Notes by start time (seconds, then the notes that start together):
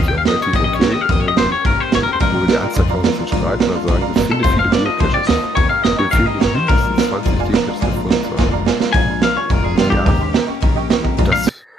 Already playing: D#3 A#3
0.00 D#2 C#4 G4
0.08 G4 G5
0.13 A#3 C#4
0.18 F5
0.25 D#3 A#3 C#4 G4 D#5, snare, open hi-hat
0.39 A#3 C#4 G4 C#5, muted upright bass stroke
0.53 A#1 D#3 A#3 C#4 G4 D#5, kick, open hi-hat
0.64 G4 D#5
0.69 A#3 C#4
0.74 C#5
0.81 D#3 A#3 C#4 G4, snare, open hi-hat
0.92 G4 D#5, muted upright bass stroke
0.97 A#3 C#4
1.01 F5
1.09 D#2 D#3 A#3 C#4 G4 D#5, kick, open hi-hat
1.20 G4 C#5, muted upright bass stroke
1.25 A#3 C#4 D#5
1.36 F1 D#3 A#3 C#4 G4 C5, snare, open hi-hat
1.50 A#3 C#4 G4 C#5, muted upright bass stroke
1.65 G1 D#3 A#3 C#4 G4 A#4, kick, open hi-hat
1.77 A#3 C#4 G4 C5, muted upright bass stroke
1.92 G#1 D#3 A#3 C#4 G4 C#5, snare, open hi-hat
2.03 G4 A#4
2.08 A#3 C#4, muted upright bass stroke
2.13 C5
2.20 A#1 A#2 F3 G#3 D4 F4 A#4 D5 F5 A#5, kick, open hi-hat
2.34 G#3 D4 F4 D5 F5 G5
2.47 F3 G#3 D4 D5 F5 A#5, snare, open hi-hat
2.52 F4
2.62 G#3 D4 F4 D5 F5 G5, muted upright bass stroke
2.74 F2 A#2 F3 G#3 D5 F5 C6, kick, open hi-hat
2.78 D4 F4
2.89 G#3 D4 F4 D5 F5 A#5
3.03 F3 G#3 D4 F4 D5 F5 A#5, snare, open hi-hat
3.17 G#3 D4 F4 D5 F5 A#5, muted upright bass stroke
3.31 A#1 A#2 F3 G#3 D4 F4 D5 F5 A#5, kick, open hi-hat
3.45 G#3 D4 F4 D5 F5 A#5
3.59 F3 G#3 D4 F4 D5 F5 A#5, snare, open hi-hat
3.73 G#3 D4 F4 D5 F5 C6, muted upright bass stroke
3.87 G#1 A#2 F3 G#3 D4 F4 D5 F5 A#5, kick, open hi-hat
4.01 G#3 D4 F4 D5 F5 A#5, muted upright bass stroke
4.14 G1 F3 G#3 D4 F4 D5 F5 A#5, snare, open hi-hat
4.29 G#3 D4 F4 A4 D5 F5 A#5, muted upright bass stroke
4.42 F1 F2 C3 D#3 A3 D#4 F4 C5 F5 A5, kick, open hi-hat
4.57 D#3 A3 D#4 F4 C5 F5 A5
4.70 D#3 A3 D#4 C5 D5 F5 A5, snare, open hi-hat
4.74 F4
4.84 D#3 A3 D#4 F4 C5 D#5 F5 A5, muted upright bass stroke
4.98 C2 F2 C3 D#3 A3 D#4 F4 C5 F5 A5, kick, open hi-hat
5.13 D#3 A3 D#4 F4 C5 D5 F5 G5, muted upright bass stroke
5.26 D2 D#3 A3 D#4 C5 D#5 F5 A5, snare, open hi-hat
5.31 F4
5.41 D#3 A3 D#4 F4 C5 F5 A5
5.54 D#2 D#3 A#3 C#4 C#5 D#5 G5 A#5, kick, open hi-hat
5.58 G4
5.69 A#3 C#4 G4 D#5 F5 G5 A#5
5.82 F1 D#3 A#3 C#4 D#5 G5 A#5, snare, open hi-hat
5.86 G4
5.95 A#3 C#4 G4 C#5 D#5 G5 A#5
6.11 G1 D#3 A#3 C#4 G4 D#5 F5 G5 A#5, kick, open hi-hat
6.26 A#3 C#4 G4 D#5 G5 A#5, muted upright bass stroke
6.38 D#3 A#3 C#4 G4 C#5 D#5 G5 A#5, snare, open hi-hat
6.42 G#1
6.53 A#3 C#4 G4 C5 D#5 G5 C#6, muted upright bass stroke
6.67 A#1 A#2 F3 G#3 D4 F4 A#4 D5 F5 A#5, kick, open hi-hat
6.81 G#3 D4 F4 D5 F5 A#5
6.94 F3 G#3 D4 F4 D5 F5, snare, open hi-hat
6.99 A#5
7.09 G#3 D4 F4 D5 F5 A#5, muted upright bass stroke
7.23 F1 A#2 F3 G#3 D4 F4 D5 F5, kick, open hi-hat
7.27 A#5
7.38 G#3 D4 F4 D5 F5 G#5
7.52 F3 G#3 D4 F4 D5 F5 A#5, snare, open hi-hat
7.66 G#3 D4 F4 D5 F5 A#5, muted upright bass stroke
7.80 A#1 A#2 F3 G#3 D4 F4 D5 F5 G#5, kick, open hi-hat
7.94 G#3 D4 F4 D5 F5 A#5
8.09 F3 G#3 D4 F4 D5 F5 A#5, snare, open hi-hat
8.23 G#3 D4 F4 D5 F5 A#5, muted upright bass stroke
8.37 F1 A#2 F3 G#3 D4 F4 D5 F5 G#5, kick, snare
8.51 G#3 D4 F4 D5 F5 A#5
8.65 F3 G#3 D4 F4 D5 F5 G#5, snare
8.78 G#3 D4 F4 D5 F5 A#5, muted upright bass stroke, snare
8.92 A#1 A#2 F3 G#3 D4 F4 D5 F5 G#5 A#5, kick, open hi-hat
9.07 G#3 D4 F4 D5 F5 A#5
9.21 F3 G#3 D4 F4 D5 F5 A#5, snare, open hi-hat
9.35 G#3 D4 F4 C#5 D5 F5 G#5, muted upright bass stroke
9.49 F1 A#2 F3 G#3 D4 F4 A#4 D5 F5 G#5, kick, open hi-hat
9.62 G#3 D4 F4 G#4 D5 F5 A#5
9.76 F3 G#3 D4 F4 D5 F5 G5, snare, open hi-hat
9.90 D4 F4 G4 D5 F5 A#5, muted upright bass stroke, kick
9.95 G#3
10.06 D#2 D#3 A#3 C#4 G4 D#5 G5 A#5, kick, open hi-hat
10.19 A#3 C#4 G4 D#5 G5 C6
10.33 D#3 A#3 C#4 G4 D#5 G5 A#5, snare, open hi-hat
10.46 A#3 C#4 G4 D#5 G5 C#6, muted upright bass stroke
10.61 A#1 D#3 A#3 C#4 G4 D#5 G5 A#5, kick, open hi-hat
10.75 A#3 C#4 G4 D#5 G5 C#6
10.89 D#3 A#3 C#4 G4 D#5 G5 C#6, snare, open hi-hat
11.02 A#3 C#4 G4 D#5 G5 A#5, muted upright bass stroke, kick
11.17 A#1 A#2 F3 G#3 D4 F4 D5 F5 A#5, kick, open hi-hat
11.31 G#3 D4 F4 D5 F5 A#5
11.44 F3 G#3 D5